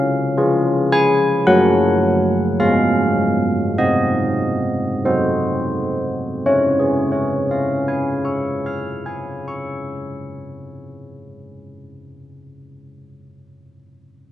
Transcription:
Already playing: C#4 F5
0.38 F4 G#4
0.92 G#5
1.47 F#3 C#4 A#4 F#5
2.60 G#3 F5
3.78 C4 D#5
5.05 C4 F#4 C5
6.46 C#4 C#5
6.80 G#4
7.12 C#5
7.51 F5
7.88 G#5
8.25 C#6
8.66 F6
9.06 G#5
9.48 C#6

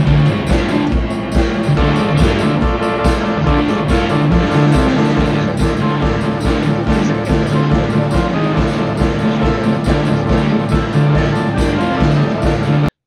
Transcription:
0.04 D2 D3, kick, tambourine, crash
0.17 tambourine
0.28 G#2 G#3, tambourine
0.37 D2
0.47 G2 G3, kick, tambourine, crash
0.51 snare
0.58 tambourine
0.68 D2 D3, tambourine
0.80 tambourine
0.90 kick, tambourine, crash
1.10 tambourine
1.32 kick, tambourine, crash
1.36 snare
1.42 tambourine
1.53 tambourine
1.63 D2, tambourine
1.73 F4 A4, tambourine, crash
1.77 D2 D3 D5, kick
1.84 tambourine
1.96 G#2 G#3 F4 A4 D5, tambourine
2.09 D2
2.17 G2 F4 A4 D5, kick, tambourine, crash
2.22 G3, snare
2.29 tambourine
2.39 D2 D3 F4 A4, tambourine
2.43 D5
2.50 tambourine
2.61 F4 A4 D5, kick, tambourine, crash
2.79 F4 A4 D5, tambourine
2.95 F4 A4, tambourine
3.00 D5
3.04 kick, snare, tambourine, crash
3.15 tambourine
3.22 F4 A4 D5, tambourine
3.37 D2
3.44 D2 F4 A4 D5, kick, tambourine, crash
3.48 D3
3.57 tambourine
3.68 G#2 G#3 F4 A4 D5, tambourine
3.77 D2, tambourine
3.88 G2 G3 F4 A4, kick, snare, tambourine, crash
3.92 F5
4.00 tambourine
4.09 D2 D3 F4 A4 D5, tambourine
4.21 tambourine
4.30 F2 F3 F4 A4 D5, kick, snare, tambourine
4.41 G2 G3, snare, tambourine
4.49 D2 F4 A4 D5, tambourine
4.54 D3, snare
4.62 tambourine
4.66 snare
4.72 C3 C4 F4 A4 D5, kick, tambourine
4.77 snare
4.84 snare, tambourine
4.95 D2 D3 F4 A4 D5, snare, tambourine
5.05 snare, tambourine
5.15 D2 A2 D3 F4 A4 D5, kick, snare, open hi-hat, tambourine
5.26 tambourine
5.35 D2 A2 F4 A4 D5, tambourine
5.47 tambourine
5.57 D2 A2 F4 A4, kick, open hi-hat, tambourine
5.61 D5, snare
5.68 tambourine
5.77 D2 A2, tambourine
5.81 D3 F4 A4 C5
5.88 tambourine
6.00 D2 A2 F4 A4 D5, kick, snare, open hi-hat, tambourine
6.21 D2 A2 F4 A4, tambourine
6.26 D5
6.31 tambourine
6.40 A4, tambourine
6.44 D2 A2 D3 F4 D5, kick, snare, open hi-hat
6.63 D2 A2 F4 A4 D5, tambourine
6.71 tambourine
6.83 D2 F4, kick, open hi-hat, tambourine
6.88 A2 D3 A4 D5, snare
6.93 tambourine
7.03 tambourine
7.07 D2 A2 F4 A4 D5
7.14 tambourine
7.25 D2 A4, tambourine
7.29 A2 F4 D5, kick, snare, open hi-hat
7.47 D2, tambourine
7.52 A2 D3 F4 A4 C5
7.69 D2 F4 A4 D5, kick, snare, open hi-hat, tambourine
7.74 A2
7.90 D2 F4 A4 D5, tambourine
7.94 A2
8.01 tambourine
8.11 F2 F4 C5 F5, kick, open hi-hat, tambourine
8.15 C3 F3, snare
8.32 G#2 D#3 D#4 G#4 D#5
8.37 G#3
8.44 tambourine
8.52 F4 A4 D5
8.56 D2 A2 D3, kick, snare, crash, tambourine
8.68 tambourine
8.77 D2 A2 F4 A4 D5, tambourine
8.87 tambourine
8.97 D2 F4 A4 D5, kick, snare, open hi-hat, tambourine
9.01 A2
9.19 D2 A2 F4 A4 D5, tambourine
9.24 D3
9.30 tambourine
9.39 F4 A4 E5, kick, open hi-hat, tambourine
9.44 D2 A2, snare
9.62 D2 F4 A4 D5, tambourine
9.66 A2
9.74 tambourine
9.84 D2 A2 D3 F4 A4 D5, kick, snare, open hi-hat, tambourine
9.97 tambourine
10.05 D2 A2 F4 A4, tambourine
10.11 D5
10.17 tambourine
10.25 F4 A4 D5, open hi-hat, tambourine
10.29 D2 A2 D3, kick, snare
10.37 tambourine
10.50 D2 A2 F4 A4 D5, tambourine
10.59 tambourine
10.69 D2 A2 F4 A4 E5, kick, open hi-hat, tambourine
10.73 snare
10.93 D2 A2 D3 F4 A4 D5, tambourine
11.03 tambourine
11.10 F4 A4 D5
11.15 D2 A2, kick, snare, open hi-hat, tambourine
11.25 tambourine
11.32 F4 A4 D5 A5, tambourine
11.37 D2 A2
11.53 G2 D4 G4 D5 G5
11.58 D3 G3, kick, snare, open hi-hat, tambourine
11.69 tambourine
11.76 F2 F4 C5 F5
11.80 C3 F3, tambourine
11.96 A4 D5 F5
12.00 D2 A2 D3, kick, snare, crash, tambourine
12.11 A4, tambourine
12.16 D5 G5
12.22 D2 A2, tambourine
12.32 tambourine
12.36 A4 D5 F5
12.42 D2 A2, kick, snare, open hi-hat, tambourine
12.60 A4 D5 F5, tambourine
12.65 D2 A2 D3
12.74 tambourine
12.82 A4 D5 F5, tambourine

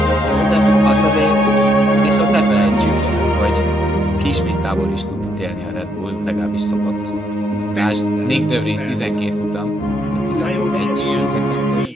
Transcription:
Already playing: D#2 G#3 D#4 C5 F5
0.28 C#2 C#5 G5
0.68 D#4 G#5
1.08 C#5
1.47 G#3 G5
1.88 C#5 F5
2.29 G#3
2.72 D#2 G3 F4 A#4 D#5
3.13 F4
3.54 A#4
3.95 G2 G3
4.35 F2 A#4
4.76 G2 G3
5.17 G#1 G#2 G#3 D#4 C5
5.57 D#4
5.96 G#3
6.36 D#4
6.75 G#3
7.13 D#4
7.52 G#2
7.92 G#3
8.30 D#3
8.67 D#4
9.06 G#3
9.43 D#4
9.80 C#2 C#3 G#3 F4 C#5
10.19 F4
10.58 G#3
10.98 F4
11.36 G#3
11.77 F4

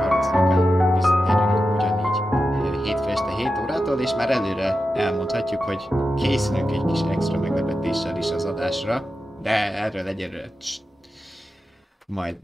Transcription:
Already playing: C#2 G#4 E5 G#5
0.11 C#6
0.34 F#2 A5
0.57 A4
0.80 F#5
1.04 D#6
1.29 G#2 A5
1.53 A4
1.79 F#5
2.04 C6
2.32 C#2 G#5
2.60 G#4
2.88 E5
3.17 C#6
3.45 G#5
3.75 G#4
4.05 E5
4.35 C#6
4.65 E5
4.96 G#4
5.28 E5
5.61 C#6
5.91 C#2
6.22 G#2
6.52 C#3
6.85 E3
7.17 G#3
7.50 C#4
7.86 E4
8.22 G#4
8.61 C#5

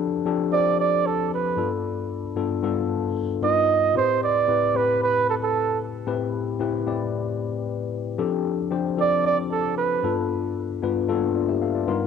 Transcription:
Already playing: F3 C4 D4 G4 A4
0.25 F3 C4 D4 G4 A4
0.52 F3 C4 D4 G4 C5 D5
0.80 D5
1.07 A4
1.34 B4
1.57 G2 B3 D4 F4 A4
2.36 G2 B3 D4 F4 A4
2.63 G2 B3 D4 F4 A4
3.42 G2 B3 D#4 F4 A#4 D#5
3.94 A2 C4 E4 G4 B4 C5
4.24 D5
4.47 A2 C4 E4 G4 B4
4.74 A2 C4 E4 G4 B4
5.03 B4
5.30 A4
5.43 A4
6.06 A2 C4 E4 G4 B4
6.59 A2 C4 E4 G4 B4
6.86 A2 C4 E4 G4 D5
8.18 F3 C4 D4 G4 A4
8.71 F3 C4 D4 G4 C5
8.97 F3 C4 D4 G4 A4 D5
9.26 D5
9.52 A4
9.78 B4
10.03 G2 B3 D4 F4 A4
10.82 G2 B3 D4 F4 B4
11.08 G2 A#3 D4 F4 A4
11.14 B3
11.36 F4 D5
11.48 G4 E5
11.62 A4 F5
11.75 F4 D5
11.87 G2 B3 D#4 F4 A#4

